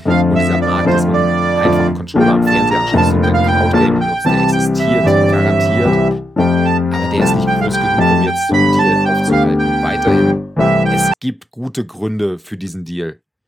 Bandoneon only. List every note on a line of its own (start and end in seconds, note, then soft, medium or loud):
0.10 0.21 F5 medium
0.35 0.59 E5 medium
0.62 0.85 D5 medium
0.87 0.98 C5 medium
1.13 1.87 D5 medium
2.20 2.31 G5 medium
2.46 2.69 A5 medium
2.71 2.94 A#5 medium
2.97 3.08 A5 medium
3.23 3.28 G5 medium
3.34 3.47 F5 medium
3.48 3.72 G5 medium
3.74 3.86 A5 medium
4.01 4.25 G5 medium
4.26 4.50 A5 medium
4.53 4.64 G5 medium
4.79 5.06 E5 medium
5.06 5.33 D5 medium
5.32 6.08 E5 medium
6.39 6.66 G5 medium
6.65 6.77 A5 medium
6.93 7.17 A#5 medium
7.21 7.32 A5 medium
7.47 7.59 G5 medium
7.61 7.66 F5 medium
7.73 7.99 G5 medium
8.00 8.26 A5 medium
8.27 8.50 G5 medium
8.53 8.79 B5 medium
8.79 9.04 A5 medium
9.05 9.28 G5 medium
9.32 9.43 F5 medium
9.59 10.31 G5 medium
10.60 10.83 E5 medium
10.85 11.11 G5 medium